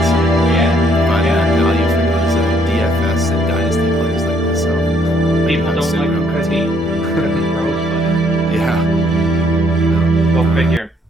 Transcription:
0, 0, Header, 1, 4, 480
1, 0, Start_track
1, 0, Key_signature, 1, "minor"
1, 0, Tempo, 500000
1, 10338, End_track
2, 0, Start_track
2, 0, Title_t, "Singing bowl"
2, 0, Program_c, 0, 14
2, 3557, Note_on_c, 0, 69, 51
2, 10338, Note_off_c, 0, 69, 0
2, 10338, End_track
3, 0, Start_track
3, 0, Title_t, "Ambient pad"
3, 0, Program_c, 1, 92
3, 0, Note_on_c, 1, 58, 70
3, 0, Note_on_c, 1, 67, 73
3, 0, Note_on_c, 1, 74, 79
3, 3555, Note_off_c, 1, 58, 0
3, 3565, Note_on_c, 1, 55, 57
3, 4942, Note_on_c, 1, 64, 69
3, 5060, Note_off_c, 1, 67, 0
3, 10338, Note_off_c, 1, 55, 0
3, 10338, Note_off_c, 1, 64, 0
3, 10338, Note_off_c, 1, 74, 0
3, 10338, End_track
4, 0, Start_track
4, 0, Title_t, "Synth drone"
4, 0, Program_c, 2, 95
4, 0, Note_on_c, 2, 40, 77
4, 0, Note_on_c, 2, 52, 73
4, 3506, Note_off_c, 2, 52, 0
4, 3517, Note_on_c, 2, 52, 65
4, 3521, Note_off_c, 2, 40, 0
4, 3533, Note_on_c, 2, 40, 66
4, 10338, Note_off_c, 2, 40, 0
4, 10338, Note_off_c, 2, 52, 0
4, 10338, End_track
0, 0, End_of_file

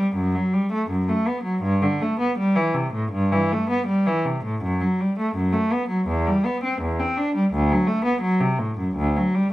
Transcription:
0, 0, Header, 1, 2, 480
1, 0, Start_track
1, 0, Tempo, 745342
1, 86, Time_signature, 4, 2, 24, 8
1, 2967, Tempo, 726392
1, 6218, End_track
2, 0, Start_track
2, 0, Title_t, "Cello"
2, 0, Program_c, 0, 42
2, 0, Note_on_c, 0, 55, 50
2, 91, Note_off_c, 0, 55, 0
2, 99, Note_on_c, 0, 42, 65
2, 210, Note_off_c, 0, 42, 0
2, 225, Note_on_c, 0, 54, 54
2, 335, Note_off_c, 0, 54, 0
2, 345, Note_on_c, 0, 55, 58
2, 455, Note_off_c, 0, 55, 0
2, 466, Note_on_c, 0, 57, 58
2, 573, Note_off_c, 0, 57, 0
2, 577, Note_on_c, 0, 42, 55
2, 688, Note_off_c, 0, 42, 0
2, 702, Note_on_c, 0, 57, 56
2, 813, Note_off_c, 0, 57, 0
2, 822, Note_on_c, 0, 59, 53
2, 924, Note_on_c, 0, 54, 56
2, 932, Note_off_c, 0, 59, 0
2, 1040, Note_off_c, 0, 54, 0
2, 1046, Note_on_c, 0, 43, 72
2, 1162, Note_off_c, 0, 43, 0
2, 1174, Note_on_c, 0, 50, 60
2, 1287, Note_off_c, 0, 50, 0
2, 1297, Note_on_c, 0, 57, 56
2, 1409, Note_off_c, 0, 57, 0
2, 1413, Note_on_c, 0, 59, 53
2, 1523, Note_off_c, 0, 59, 0
2, 1532, Note_on_c, 0, 55, 64
2, 1642, Note_off_c, 0, 55, 0
2, 1650, Note_on_c, 0, 52, 59
2, 1764, Note_off_c, 0, 52, 0
2, 1766, Note_on_c, 0, 48, 52
2, 1884, Note_off_c, 0, 48, 0
2, 1890, Note_on_c, 0, 45, 49
2, 2007, Note_on_c, 0, 43, 67
2, 2008, Note_off_c, 0, 45, 0
2, 2129, Note_off_c, 0, 43, 0
2, 2137, Note_on_c, 0, 52, 57
2, 2257, Note_off_c, 0, 52, 0
2, 2268, Note_on_c, 0, 57, 61
2, 2381, Note_off_c, 0, 57, 0
2, 2382, Note_on_c, 0, 59, 60
2, 2488, Note_on_c, 0, 55, 60
2, 2495, Note_off_c, 0, 59, 0
2, 2607, Note_off_c, 0, 55, 0
2, 2620, Note_on_c, 0, 52, 56
2, 2734, Note_off_c, 0, 52, 0
2, 2738, Note_on_c, 0, 48, 50
2, 2852, Note_off_c, 0, 48, 0
2, 2863, Note_on_c, 0, 45, 53
2, 2972, Note_off_c, 0, 45, 0
2, 2973, Note_on_c, 0, 42, 67
2, 3090, Note_off_c, 0, 42, 0
2, 3100, Note_on_c, 0, 54, 61
2, 3216, Note_off_c, 0, 54, 0
2, 3229, Note_on_c, 0, 55, 57
2, 3341, Note_off_c, 0, 55, 0
2, 3352, Note_on_c, 0, 57, 55
2, 3458, Note_on_c, 0, 42, 64
2, 3460, Note_off_c, 0, 57, 0
2, 3574, Note_off_c, 0, 42, 0
2, 3576, Note_on_c, 0, 57, 60
2, 3696, Note_off_c, 0, 57, 0
2, 3705, Note_on_c, 0, 59, 58
2, 3816, Note_on_c, 0, 54, 53
2, 3820, Note_off_c, 0, 59, 0
2, 3933, Note_off_c, 0, 54, 0
2, 3937, Note_on_c, 0, 40, 69
2, 4054, Note_off_c, 0, 40, 0
2, 4069, Note_on_c, 0, 55, 62
2, 4182, Note_off_c, 0, 55, 0
2, 4184, Note_on_c, 0, 59, 62
2, 4301, Note_off_c, 0, 59, 0
2, 4308, Note_on_c, 0, 60, 58
2, 4420, Note_off_c, 0, 60, 0
2, 4426, Note_on_c, 0, 40, 60
2, 4539, Note_off_c, 0, 40, 0
2, 4544, Note_on_c, 0, 60, 61
2, 4658, Note_on_c, 0, 62, 60
2, 4659, Note_off_c, 0, 60, 0
2, 4775, Note_off_c, 0, 62, 0
2, 4781, Note_on_c, 0, 55, 59
2, 4892, Note_off_c, 0, 55, 0
2, 4903, Note_on_c, 0, 38, 78
2, 5011, Note_off_c, 0, 38, 0
2, 5025, Note_on_c, 0, 54, 59
2, 5125, Note_on_c, 0, 57, 63
2, 5133, Note_off_c, 0, 54, 0
2, 5241, Note_off_c, 0, 57, 0
2, 5241, Note_on_c, 0, 59, 57
2, 5349, Note_on_c, 0, 54, 68
2, 5356, Note_off_c, 0, 59, 0
2, 5470, Note_off_c, 0, 54, 0
2, 5477, Note_on_c, 0, 48, 62
2, 5597, Note_off_c, 0, 48, 0
2, 5599, Note_on_c, 0, 45, 57
2, 5721, Note_off_c, 0, 45, 0
2, 5726, Note_on_c, 0, 42, 53
2, 5842, Note_on_c, 0, 38, 74
2, 5846, Note_off_c, 0, 42, 0
2, 5966, Note_off_c, 0, 38, 0
2, 5980, Note_on_c, 0, 54, 61
2, 6095, Note_off_c, 0, 54, 0
2, 6099, Note_on_c, 0, 55, 67
2, 6213, Note_off_c, 0, 55, 0
2, 6218, End_track
0, 0, End_of_file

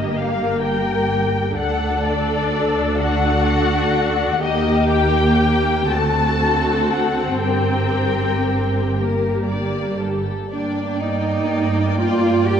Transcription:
0, 0, Header, 1, 6, 480
1, 0, Start_track
1, 0, Key_signature, -2, "minor"
1, 0, Tempo, 955414
1, 793, Time_signature, 6, 3, 24, 8
1, 2706, Tempo, 998336
1, 3186, Tempo, 1034483
1, 5106, Tempo, 975610
1, 6125, End_track
2, 0, Start_track
2, 0, Title_t, "Violin section"
2, 0, Program_c, 0, 48
2, 0, Note_on_c, 0, 75, 47
2, 62, Note_off_c, 0, 75, 0
2, 76, Note_on_c, 0, 77, 53
2, 312, Note_on_c, 0, 79, 57
2, 314, Note_off_c, 0, 77, 0
2, 784, Note_off_c, 0, 79, 0
2, 792, Note_on_c, 0, 78, 63
2, 1030, Note_off_c, 0, 78, 0
2, 1036, Note_on_c, 0, 74, 60
2, 1509, Note_on_c, 0, 78, 77
2, 1510, Note_off_c, 0, 74, 0
2, 2210, Note_off_c, 0, 78, 0
2, 2218, Note_on_c, 0, 75, 70
2, 2456, Note_off_c, 0, 75, 0
2, 2463, Note_on_c, 0, 79, 70
2, 2932, Note_off_c, 0, 79, 0
2, 2940, Note_on_c, 0, 81, 72
2, 3423, Note_off_c, 0, 81, 0
2, 3427, Note_on_c, 0, 78, 58
2, 3668, Note_off_c, 0, 78, 0
2, 3671, Note_on_c, 0, 79, 52
2, 4380, Note_off_c, 0, 79, 0
2, 5109, Note_on_c, 0, 79, 49
2, 6125, Note_off_c, 0, 79, 0
2, 6125, End_track
3, 0, Start_track
3, 0, Title_t, "Violin section"
3, 0, Program_c, 1, 48
3, 58, Note_on_c, 1, 70, 49
3, 768, Note_off_c, 1, 70, 0
3, 784, Note_on_c, 1, 69, 57
3, 1491, Note_off_c, 1, 69, 0
3, 1505, Note_on_c, 1, 66, 62
3, 2222, Note_off_c, 1, 66, 0
3, 2225, Note_on_c, 1, 67, 62
3, 2929, Note_off_c, 1, 67, 0
3, 2943, Note_on_c, 1, 69, 60
3, 3667, Note_off_c, 1, 69, 0
3, 3671, Note_on_c, 1, 70, 45
3, 4347, Note_off_c, 1, 70, 0
3, 4392, Note_on_c, 1, 70, 38
3, 4615, Note_off_c, 1, 70, 0
3, 4627, Note_on_c, 1, 74, 36
3, 4865, Note_off_c, 1, 74, 0
3, 4865, Note_on_c, 1, 69, 31
3, 5101, Note_on_c, 1, 74, 51
3, 5103, Note_off_c, 1, 69, 0
3, 6125, Note_off_c, 1, 74, 0
3, 6125, End_track
4, 0, Start_track
4, 0, Title_t, "Viola section"
4, 0, Program_c, 2, 48
4, 0, Note_on_c, 2, 58, 39
4, 0, Note_on_c, 2, 67, 36
4, 769, Note_off_c, 2, 58, 0
4, 769, Note_off_c, 2, 67, 0
4, 786, Note_on_c, 2, 62, 46
4, 787, Note_on_c, 2, 69, 46
4, 2200, Note_off_c, 2, 62, 0
4, 2201, Note_off_c, 2, 69, 0
4, 2223, Note_on_c, 2, 58, 58
4, 2225, Note_on_c, 2, 67, 55
4, 2928, Note_off_c, 2, 58, 0
4, 2929, Note_off_c, 2, 67, 0
4, 2945, Note_on_c, 2, 66, 47
4, 2946, Note_on_c, 2, 60, 48
4, 3668, Note_off_c, 2, 66, 0
4, 3668, Note_on_c, 2, 67, 36
4, 4394, Note_off_c, 2, 60, 0
4, 4399, Note_on_c, 2, 58, 35
4, 4994, Note_off_c, 2, 67, 0
4, 5016, Note_off_c, 2, 58, 0
4, 5118, Note_on_c, 2, 58, 48
4, 6125, Note_off_c, 2, 58, 0
4, 6125, End_track
5, 0, Start_track
5, 0, Title_t, "Cello section"
5, 0, Program_c, 3, 48
5, 0, Note_on_c, 3, 43, 37
5, 772, Note_off_c, 3, 43, 0
5, 788, Note_on_c, 3, 38, 45
5, 2222, Note_off_c, 3, 38, 0
5, 2225, Note_on_c, 3, 39, 52
5, 2929, Note_off_c, 3, 39, 0
5, 2941, Note_on_c, 3, 38, 52
5, 3666, Note_off_c, 3, 38, 0
5, 3669, Note_on_c, 3, 43, 36
5, 4995, Note_off_c, 3, 43, 0
5, 5109, Note_on_c, 3, 62, 56
5, 5333, Note_off_c, 3, 62, 0
5, 5347, Note_on_c, 3, 63, 60
5, 5831, Note_off_c, 3, 63, 0
5, 5833, Note_on_c, 3, 65, 74
5, 6064, Note_off_c, 3, 65, 0
5, 6073, Note_on_c, 3, 67, 80
5, 6125, Note_off_c, 3, 67, 0
5, 6125, End_track
6, 0, Start_track
6, 0, Title_t, "Double bass section"
6, 0, Program_c, 4, 48
6, 0, Note_on_c, 4, 31, 41
6, 771, Note_off_c, 4, 31, 0
6, 783, Note_on_c, 4, 38, 51
6, 2218, Note_on_c, 4, 39, 55
6, 2219, Note_off_c, 4, 38, 0
6, 2925, Note_off_c, 4, 39, 0
6, 2939, Note_on_c, 4, 38, 50
6, 3663, Note_on_c, 4, 31, 38
6, 3665, Note_off_c, 4, 38, 0
6, 4992, Note_off_c, 4, 31, 0
6, 5106, Note_on_c, 4, 43, 48
6, 6125, Note_off_c, 4, 43, 0
6, 6125, End_track
0, 0, End_of_file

